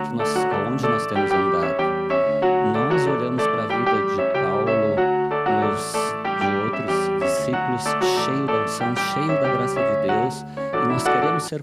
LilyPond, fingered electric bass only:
\new Staff \with { instrumentName = "Fingered electric bass" } { \clef bass \time 4/4 \key d \major \tempo 4 = 188 d,4. d,4. a,,4~ | a,,4. e,4. d,4~ | d,4. a,,4. a,,4~ | a,,4. cis,4. d,4~ |
d,4. a,,4. a,,4~ | a,,4. e,4. d,4~ | d,4. a,,4. a,,4~ | a,,4. cis,4. d,4~ |
d,4. a,,4. a,,4 | }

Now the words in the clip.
que nós, aonde nós temos andado. Nós olhamos para a vida de Paulo, nos, de outros discípulos, cheio da unção, cheio da graça de Deus, e nós queremos ser